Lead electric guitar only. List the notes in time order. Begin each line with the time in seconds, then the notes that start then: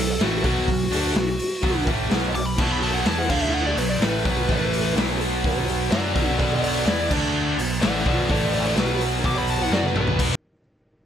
0.00 A4
0.23 F#4
0.46 F#4
2.35 D6
2.46 B5
2.60 A5
2.71 B5
2.83 A5
2.94 F#5
3.07 A5
3.18 F#5
3.30 F5
3.42 E5
3.54 F#5
3.67 D5
3.78 B4
3.90 D5
4.03 B4
5.91 D5 F#5
6.14 D5 F#5
6.39 A4 D5
6.62 A4 D5
6.86 D5
7.82 D5 F#5
8.07 D5 F#5
8.31 A4 D5
8.54 A4 D5
8.77 B4
9.26 D6
9.38 B5
9.50 A5
9.62 F#5
9.74 D5
9.87 B4
9.97 B4